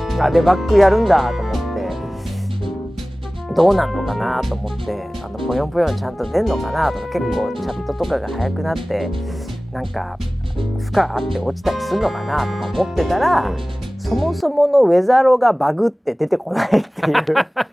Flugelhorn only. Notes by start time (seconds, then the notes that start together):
0.00 A4
0.33 B4
0.47 C5
0.70 A#4
1.06 B4
1.42 A4
1.55 F4
1.79 E4
3.23 G4
3.37 F4
3.72 C5
4.08 A#4
4.69 G#4
4.81 F4
5.90 G#4
6.03 G4
6.13 G#4
6.38 A4
6.48 A#4
6.84 B4
7.20 B4
7.55 G#4
11.67 C5
12.03 G#4
12.39 G#4
12.75 F4
12.99 F4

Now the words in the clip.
うん、あデバッグやるんだと思って、うん、どうなんのかなと思って、うん、あのぽよんぽよんちゃんと出んのかなとか結構チャットとかが早くなって、うん、なんか負荷あって落ちたりするのかなとか思ってたら、そもそものウェザロがバグって出てこないっていう。